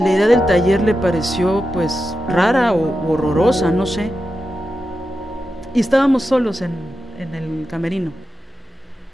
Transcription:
Already playing: A#2 F3 D4 F4 A#4 D5 F5 G#5 A#5
0.31 D#2 A#4 D#5 F#5
0.78 A#2
1.27 D#3
1.76 A#3
2.28 F#3 F#5
2.83 D#3 D#5
3.21 D#2
3.28 A#2
3.36 F#3
3.40 A#3 F#5
3.51 D#4
3.58 A#4

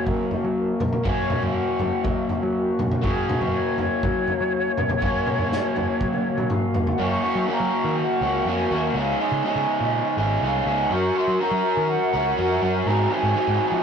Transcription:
Already playing: F#3 A#3 C#4 F#4
0.06 F#3 A#4, kick, floor tom
0.31 floor tom
0.44 F#3
0.58 A#4
0.80 F#2, floor tom, mid tom
0.93 floor tom, mid tom
1.04 F#2 F#3 A#3 C#4 F#4 C#5, kick, floor tom
1.30 floor tom, mid tom
1.42 F#2 F5, floor tom
1.57 F#5
1.79 F#2, floor tom
2.04 F#3 D#5, kick, floor tom
2.29 floor tom
2.43 F#3
2.58 F#4
2.79 F#2, floor tom, mid tom
2.92 floor tom, mid tom
3.02 F#2 F#3 A#3 C#4 F#4 G#4, kick, floor tom
3.29 floor tom, mid tom
3.41 F#2 B4, floor tom
3.54 C#5
3.78 F#2 C#5, floor tom
4.03 F#3, kick, floor tom
4.28 floor tom
4.40 F#3
4.77 F#2, floor tom, mid tom
4.89 floor tom, mid tom
5.01 F#2 F#3 A#3 C#4 F#4, kick, floor tom
5.26 mid tom
5.38 F#2, floor tom
5.52 snare
5.76 F#2, floor tom
6.01 F#3, kick
6.13 high tom
6.38 F#3, mid tom
6.50 F5, mid tom
6.74 F#2, floor tom
6.87 F#5, floor tom
6.98 F#2 C#3 F#3 A#3 C#4 F#4
7.03 C#6
7.23 F#3 A#3 C#4 F#4
7.35 F#3
7.48 F#2 C#3 F#3 A#3 C#4 F#4
7.53 A#5
7.60 F#3
7.84 D#3
8.01 F#5
8.21 C#2 F#3 A#3 C#4 F#4
8.45 F2 F#3 A#3 C#4 F#4 G#5
8.70 D#2 F#3 A#3 C#4 F#4
8.84 F#5
8.94 C#2 C#3 G#3 C#4 D#4 G#4
8.99 F5
9.19 C#4 D#4 G#4 D#5
9.32 C#3
9.44 C#3 G#3 C#4 D#4 G#4
9.55 C#3
9.80 A#2
10.17 G#1 C#4 D#4 G#4
10.42 C2 G#3 C#4 D#4 G#4 F5
10.65 C#2 C#4 D#4 G#4
10.80 F#5
10.90 F#2 F#3 C#4 F#4 A#4 C#6
11.16 C#4 F#4 A#4 C6
11.27 F#3
11.40 F#3 C#4 F#4 A#4 A#5
11.51 F#3
11.77 D#3
11.89 F#5
12.13 C#2 C#4 F#4 A#4
12.37 F2 F#3 C#4 F#4 A#4 F#5
12.61 F#2 C#4 F#4 A#4
12.76 G#5
12.86 G#2 D#3 F#3 C4 F#4 G#4 A#5
13.11 F#3 C4 F#4 G#4 G#5
13.23 G#2
13.35 G#2 D#3 F#3 C4 F#4 G#4
13.47 G#2
13.72 F3

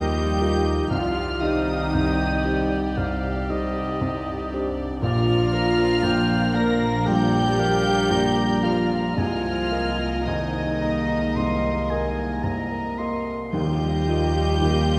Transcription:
Already playing: D#2 D#3 F3 G3 A#3 D#4 F4 G4 A#4 D#5 G5 G6
0.13 F4
0.39 D#4 F4 A#4
0.65 A#3
0.90 C2 C3 F3 G3 C4 F4 G4 D5 F5 F6
1.17 G3
1.41 D#3 C4 D#4 G4 C5 D#5 D#6
1.69 G4
1.94 C2 C3 C5 G5
2.19 G4
2.45 D#4 G4 C5
2.71 G3
2.97 C2 C3 F5
3.50 G3 D#4 G4 C5 D#5
3.76 G4
4.01 C2 C3 C5
4.26 G4
4.52 D4 G4 C5
4.77 G3
5.01 A#1 A#2 F3 D4 F4 A#4 D5 F5 F6
5.27 F3
5.52 A#3 A#4 D5 A#5
5.78 A#4
6.03 A#1 A#2 D5 G5
6.29 A#4
6.54 A#3 A#4 D5 F5 A#5 A#6
6.81 F3
7.06 A#1 A#2 G3 G4 G5 G6
7.32 A#3
7.58 F3 A#3 A#4 D5 F5
7.84 A#4
8.09 A#1 A#2 G3 D5 A#5
8.36 A#4
8.63 F3 A#3 F4 A#4 D5 F5 F6
8.89 F3
9.16 C2 C3 F3 G#3 A#3 F4 A#4 D#5 F5 G#5 F6
9.43 G#3
9.71 A#3 A#4 D#5
9.98 A#4
10.25 C2 C3 D#3 G#3 A#3 D#4 C5 D#5 G#5 D#6
10.53 A#4
10.81 A#3 A#4 D#5 A#5
11.09 G#3
11.36 C2 C3 C6
11.62 A#3
11.90 G#3 A#3 A#4 D#5 G#5
12.17 A#4
12.43 C2 C3 A#5
12.71 A#4
12.98 A#3 A#4 D#5 C6
13.26 G#3
13.52 D#2 D#3 F3 G3 A#3 F4 G4 D#5 G5 G6
13.80 D#4
14.07 A#3 F4 D#5
14.34 F4
14.61 D#2 D#3 F5
14.88 F4

